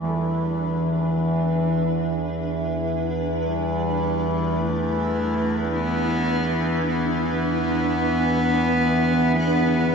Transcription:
0.00 9.95 E2 medium
0.00 9.95 E3 medium
0.00 9.95 D4 medium
0.00 9.95 E4 medium
0.00 9.95 B4 medium
0.05 0.90 G3 medium
0.05 6.86 A4 medium
0.16 6.95 E3 medium
0.88 1.21 F3 medium
1.19 2.31 E3 medium
3.43 4.58 G3 medium
4.57 5.73 A3 loud
5.71 6.83 B3 loud
6.88 9.95 B3 loud

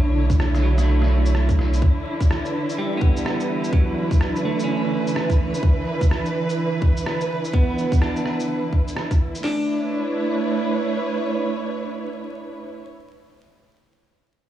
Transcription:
0.00 1.80 B1 medium
0.00 1.00 D3 medium
0.00 9.44 D3 medium
0.00 1.82 A3 medium
0.00 9.44 E4 medium
0.00 2.94 C#5 medium
0.30 kick loud
0.30 shaker medium
0.40 cross-stick loud
0.55 cross-stick soft
0.55 shaker soft
0.63 1.72 F#3 medium
0.78 cross-stick soft
0.78 shaker medium
0.82 1.85 A3 soft
1.02 cross-stick soft
1.26 shaker soft
1.35 cross-stick loud
1.49 kick loud
1.49 shaker soft
1.59 cross-stick soft
1.74 shaker medium
1.82 kick loud
2.02 9.44 E3 medium
2.20 kick loud
2.20 shaker soft
2.31 cross-stick loud
2.41 9.44 B4 medium
2.45 shaker soft
2.69 shaker soft
2.78 3.86 G3 medium
2.97 3.99 B3 medium
3.01 kick medium
3.17 shaker medium
3.26 cross-stick loud
3.40 shaker soft
3.64 shaker soft
3.73 4.81 F#3 medium
3.73 kick loud
4.11 kick medium
4.11 shaker soft
4.21 cross-stick medium
4.36 shaker soft
4.45 5.53 A3 medium
4.60 shaker soft
4.64 5.66 C#4 medium
5.07 shaker soft
5.16 cross-stick medium
5.30 kick medium
5.30 shaker soft
5.54 shaker soft
5.63 kick loud
6.01 kick medium
6.01 shaker medium
6.11 cross-stick medium
6.26 shaker soft
6.49 shaker soft
6.82 kick medium
6.97 shaker soft
7.06 cross-stick medium
7.21 shaker soft
7.45 shaker soft
7.54 8.62 B3 medium
7.54 kick loud
7.78 shaker soft
7.92 kick medium
7.92 shaker medium
8.02 9.10 D4 medium
8.02 cross-stick medium
8.16 shaker soft
8.26 cross-stick medium
8.40 shaker medium
8.73 kick medium
8.88 shaker medium
8.97 cross-stick medium
9.11 kick medium
9.11 shaker soft
9.35 shaker medium
9.44 12.58 A3 medium
9.44 12.57 D4 medium
9.44 snare medium
9.44 crash medium
9.53 12.66 D4 medium
9.61 12.74 E4 medium
9.67 12.80 B4 medium
9.74 12.87 C#5 medium

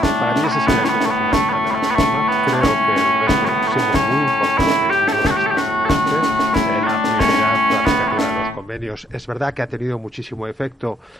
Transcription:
0.00 8.48 A2 medium
0.00 1.05 A3 medium
0.00 0.44 D4 medium
0.00 concert bass drum medium
0.00 snare loud
0.36 snare medium
0.44 0.52 D4 medium
0.44 0.47 E4 medium
0.52 0.67 C#4 medium
0.67 0.84 B3 loud
0.67 concert bass drum medium
0.67 snare loud
0.84 0.89 C#4 medium
0.84 snare medium
0.89 1.05 B3 medium
1.01 snare medium
1.05 1.11 A3 medium
1.11 1.33 B3 medium
1.33 1.49 A3 loud
1.33 concert bass drum medium
1.33 snare loud
1.49 1.70 A3 medium
1.49 1.53 B3 medium
1.66 snare soft
1.70 1.74 G3 medium
1.70 1.91 A3 loud
1.83 snare medium
1.91 1.95 B3 medium
1.95 2.28 A3 medium
1.95 concert bass drum medium
1.95 snare loud
2.28 2.53 B3 medium
2.28 snare soft
2.47 snare medium
2.53 2.61 D4 medium
2.61 3.27 C#4 loud
2.61 concert bass drum medium
2.61 snare loud
2.96 snare medium
3.27 3.45 B3 medium
3.27 concert bass drum medium
3.27 snare loud
3.45 3.67 B3 loud
3.45 3.48 C#4 medium
3.45 snare soft
3.62 snare soft
3.67 3.72 A3 medium
3.72 3.95 B3 medium
3.78 snare medium
3.94 4.58 C#4 loud
3.94 concert bass drum medium
3.94 snare loud
4.11 snare soft
4.27 snare soft
4.43 snare medium
4.58 4.90 E4 loud
4.58 concert bass drum medium
4.58 snare loud
4.90 5.08 G4 loud
4.90 snare soft
5.08 5.13 A4 medium
5.08 snare medium
5.13 5.27 G4 medium
5.25 5.31 A4 medium
5.25 concert bass drum medium
5.25 snare loud
5.31 5.36 F#4 medium
5.36 5.46 G4 loud
5.46 5.51 A4 medium
5.51 5.58 G4 medium
5.57 5.85 F#4 medium
5.57 snare medium
5.85 5.89 A4 loud
5.89 6.53 F#4 loud
5.89 concert bass drum medium
5.89 snare loud
6.06 snare medium
6.23 snare medium
6.39 snare medium
6.53 6.83 E4 loud
6.53 concert bass drum medium
6.53 snare loud
6.83 7.20 D4 medium
6.83 6.87 F#4 medium
6.88 snare soft
7.04 snare medium
7.20 7.85 C#4 loud
7.20 concert bass drum medium
7.20 snare loud
7.37 snare soft
7.54 snare soft
7.70 snare medium
7.85 8.08 B3 medium
7.85 concert bass drum medium
7.85 snare loud
8.08 8.18 B3 soft
8.08 8.11 C#4 soft
8.18 8.48 A3 medium
8.18 snare loud

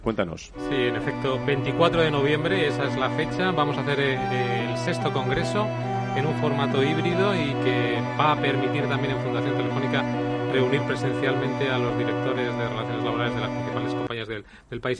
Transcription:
0.55 4.12 B2 soft
0.55 1.05 D4 soft
0.55 1.04 F#4 soft
0.55 1.04 B4 soft
1.02 1.51 B3 soft
1.02 1.51 D4 soft
1.02 1.50 D5 soft
1.49 1.96 D4 soft
1.49 1.96 F#4 soft
1.49 1.96 B4 soft
1.94 2.39 B3 soft
1.94 2.38 D4 soft
1.94 2.39 D5 soft
2.39 2.87 D4 soft
2.39 2.86 F#4 soft
2.39 2.86 B4 soft
2.85 3.32 B3 soft
2.85 3.30 D4 soft
2.85 3.31 D5 soft
3.29 3.75 D4 soft
3.29 3.74 F#4 soft
3.29 3.74 B4 soft
3.72 4.16 B3 soft
3.72 4.16 D4 soft
3.72 4.15 D5 soft
4.16 7.51 B2 soft
4.16 4.61 G3 soft
4.16 4.61 G4 soft
4.16 4.61 G5 soft
4.59 5.03 B3 soft
4.59 5.02 E4 soft
4.59 5.02 E5 soft
5.00 5.44 G3 soft
5.00 5.45 G4 soft
5.00 5.44 G5 soft
5.42 5.85 B3 soft
5.42 5.85 E4 soft
5.42 5.85 E5 soft
5.86 6.31 G3 soft
5.86 6.31 G4 soft
5.86 6.30 G5 soft
6.29 6.72 B3 soft
6.29 6.73 E4 soft
6.29 6.72 E5 soft
6.70 7.13 G3 soft
6.70 7.14 G4 soft
6.70 7.15 G5 soft
7.12 7.53 B3 soft
7.12 7.53 E4 soft
7.12 7.54 E5 soft
7.54 10.97 B2 soft
7.54 7.97 D4 soft
7.54 7.97 F#4 soft
7.54 7.98 B4 soft
7.95 8.39 B3 soft
7.95 8.39 D4 soft
7.95 8.40 D5 soft
8.37 8.83 D4 soft
8.37 8.82 F#4 soft
8.37 8.83 B4 soft
8.80 9.25 B3 soft
8.80 9.25 D4 soft
8.80 9.26 D5 soft
9.25 9.70 D4 soft
9.25 9.72 F#4 soft
9.25 9.72 B4 soft
9.69 10.15 B3 soft
9.69 10.15 D4 soft
9.69 10.15 D5 soft
10.13 10.58 D4 soft
10.13 10.59 F#4 soft
10.13 10.59 B4 soft
10.56 10.99 B3 soft
10.56 11.00 D4 soft
10.56 11.00 D5 soft
10.99 14.07 B2 soft
10.99 11.45 D4 soft
10.99 11.46 F#4 soft
10.99 11.46 B4 soft
11.44 11.91 B3 soft
11.44 11.91 D4 soft
11.44 11.91 D5 soft
11.89 12.36 D4 soft
11.89 12.38 F#4 soft
11.89 12.37 B4 soft
12.35 12.80 B3 soft
12.35 12.81 D4 soft
12.35 12.81 D5 soft
12.81 13.28 D4 soft
12.81 13.27 F#4 soft
12.81 13.28 B4 soft
13.26 13.74 B3 soft
13.26 13.74 D4 soft
13.26 13.74 D5 soft
13.72 14.07 D4 soft
13.72 14.07 F#4 soft
13.72 14.07 B4 soft

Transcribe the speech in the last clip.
Cuéntanos. Sí, en efecto, 24 de noviembre, esa es la fecha. Vamos a hacer eh, el sexto congreso en un formato híbrido y que va a permitir también en Fundación Telefónica reunir presencialmente a los directores de relaciones laborales de las principales compañías del, país.